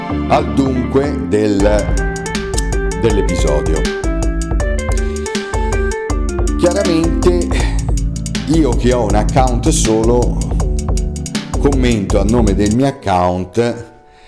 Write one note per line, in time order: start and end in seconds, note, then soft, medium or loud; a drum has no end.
0.00 0.09 D3 medium
0.00 0.29 F3 medium
0.00 0.47 A3 medium
0.00 0.67 C4 medium
0.00 0.28 D4 medium
0.00 1.20 A4 medium
0.00 1.20 D5 medium
0.00 1.20 F5 medium
0.00 1.18 C6 medium
0.09 0.30 D2 loud
0.09 1.03 D3 medium
0.09 0.25 D4 medium
0.29 0.38 C2 loud
0.29 1.22 F3 medium
0.29 0.45 F4 medium
0.39 0.65 D2 loud
0.47 1.41 A3 medium
0.47 0.75 D4 medium
0.66 1.02 D2 loud
0.66 1.02 C4 medium
0.76 0.83 E4 medium
0.84 1.00 D4 medium
0.84 1.60 D4 medium
1.03 1.22 D2 loud
1.03 1.56 C4 medium
1.03 1.60 C4 medium
1.60 1.87 A1 loud
1.60 1.76 A4 medium
1.60 kick loud
1.60 closed hi-hat medium
1.60 impact medium
1.78 1.94 C5 medium
1.78 closed hi-hat medium
1.89 2.51 A1 loud
1.89 kick loud
1.97 2.24 G4 medium
1.97 closed hi-hat medium
2.16 closed hi-hat soft
2.26 2.33 A4 medium
2.26 closed hi-hat medium
2.35 2.51 G4 medium
2.35 snare loud
2.35 closed hi-hat medium
2.54 2.72 A1 loud
2.54 2.70 A4 medium
2.54 kick medium
2.54 closed hi-hat medium
2.72 3.08 A1 loud
2.72 2.89 G4 medium
2.72 kick medium
2.72 closed hi-hat medium
2.91 3.07 A4 medium
2.91 closed hi-hat medium
3.10 3.37 A1 loud
3.10 3.26 A4 medium
3.10 kick loud
3.10 closed hi-hat medium
3.29 3.44 C5 medium
3.29 closed hi-hat medium
3.39 3.65 A1 loud
3.39 kick loud
3.47 3.74 G4 medium
3.47 closed hi-hat medium
3.66 3.84 A1 loud
3.66 kick loud
3.66 closed hi-hat soft
3.76 3.83 A4 medium
3.76 closed hi-hat medium
3.85 4.01 G4 medium
3.85 snare loud
3.85 closed hi-hat medium
4.04 4.22 A1 loud
4.04 4.57 E4 medium
4.04 kick medium
4.04 closed hi-hat medium
4.22 4.50 A1 loud
4.22 kick medium
4.22 closed hi-hat medium
4.42 closed hi-hat medium
4.51 4.59 A1 loud
4.51 kick loud
4.60 4.87 D2 loud
4.60 4.76 D5 medium
4.60 kick loud
4.60 closed hi-hat medium
4.78 4.94 C5 medium
4.78 closed hi-hat medium
4.89 5.25 D2 loud
4.89 kick loud
4.97 5.24 G4 medium
4.97 closed hi-hat medium
5.16 closed hi-hat soft
5.26 5.33 A4 medium
5.26 closed hi-hat medium
5.35 5.51 G4 medium
5.35 snare loud
5.35 closed hi-hat medium
5.53 5.72 D2 loud
5.53 5.69 A4 medium
5.53 kick medium
5.53 closed hi-hat medium
5.72 5.90 D2 loud
5.72 5.88 G4 medium
5.72 kick medium
5.72 closed hi-hat medium
5.91 6.07 A4 medium
5.91 closed hi-hat medium
6.09 6.30 D2 loud
6.09 6.25 D4 medium
6.09 kick loud
6.09 closed hi-hat medium
6.29 6.38 C2 loud
6.29 6.45 F4 medium
6.29 closed hi-hat medium
6.39 7.01 D2 loud
6.39 kick loud
6.47 6.75 D4 medium
6.47 closed hi-hat medium
6.66 closed hi-hat medium
6.71 closed hi-hat medium
6.76 6.83 E4 medium
6.76 closed hi-hat medium
6.80 7.00 D4 medium
6.80 closed hi-hat soft
6.85 snare loud
6.85 closed hi-hat medium
7.03 7.22 D2 loud
7.03 7.56 C4 medium
7.03 kick medium
7.03 closed hi-hat medium
7.22 7.43 D2 loud
7.22 kick medium
7.22 closed hi-hat medium
7.41 7.51 C2 loud
7.41 closed hi-hat medium
7.51 7.59 D2 loud
7.51 kick loud
7.60 7.87 A1 loud
7.60 8.54 A2 medium
7.60 kick loud
7.60 closed hi-hat medium
7.78 8.72 C3 medium
7.78 closed hi-hat medium
7.89 8.51 A1 loud
7.89 kick loud
7.97 8.71 E3 medium
7.97 closed hi-hat medium
8.16 8.52 A3 medium
8.16 closed hi-hat soft
8.26 closed hi-hat medium
8.35 9.29 C4 loud
8.35 snare loud
8.35 closed hi-hat medium
8.54 8.72 A1 loud
8.54 9.47 A3 medium
8.54 kick medium
8.54 closed hi-hat medium
8.72 9.08 A1 loud
8.72 9.46 E3 medium
8.72 kick medium
8.72 closed hi-hat medium
8.91 9.27 C3 medium
8.91 closed hi-hat medium
9.10 9.37 A1 loud
9.10 10.03 A2 medium
9.10 kick loud
9.10 closed hi-hat medium
9.28 10.22 C3 medium
9.28 closed hi-hat medium
9.39 9.65 A1 loud
9.39 kick loud
9.47 10.21 E3 medium
9.47 closed hi-hat medium
9.65 9.84 A1 loud
9.65 10.02 A3 medium
9.65 kick loud
9.65 closed hi-hat soft
9.76 closed hi-hat medium
9.84 10.59 C4 loud
9.84 snare loud
9.84 closed hi-hat medium
10.04 10.22 A1 loud
10.04 10.60 A3 medium
10.04 kick medium
10.04 closed hi-hat medium
10.22 10.50 A1 loud
10.22 10.60 E3 medium
10.22 kick medium
10.22 closed hi-hat medium
10.41 10.60 C3 medium
10.41 closed hi-hat medium
10.51 10.59 A1 loud
10.51 kick loud
10.59 10.87 D2 loud
10.59 11.53 D3 medium
10.59 kick loud
10.59 closed hi-hat medium
10.79 11.72 F3 medium
10.79 closed hi-hat medium
10.89 11.25 D2 loud
10.89 kick loud
10.97 11.71 A3 medium
10.97 closed hi-hat medium
11.16 11.52 C4 medium
11.16 closed hi-hat soft
11.26 closed hi-hat medium
11.34 12.28 D4 loud
11.34 snare loud
11.34 closed hi-hat medium
11.53 11.72 D2 loud
11.53 12.47 C4 medium
11.53 kick medium
11.53 closed hi-hat medium
11.72 11.90 D2 loud
11.72 12.46 A3 medium
11.72 kick medium
11.72 closed hi-hat medium
11.91 12.27 F3 medium
11.91 closed hi-hat medium
12.09 12.30 D2 loud
12.09 12.75 D3 medium
12.09 kick loud
12.09 closed hi-hat medium
12.29 12.38 C2 loud
12.29 12.75 F3 medium
12.29 closed hi-hat medium
12.39 12.75 D2 loud
12.39 kick loud
12.47 12.75 A3 medium
12.47 closed hi-hat medium
12.66 12.75 C4 medium
12.66 closed hi-hat medium
12.71 closed hi-hat medium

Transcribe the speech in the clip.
al dunque del, dell'episodio. Chiaramente io che ho un account solo commento a nome del mio account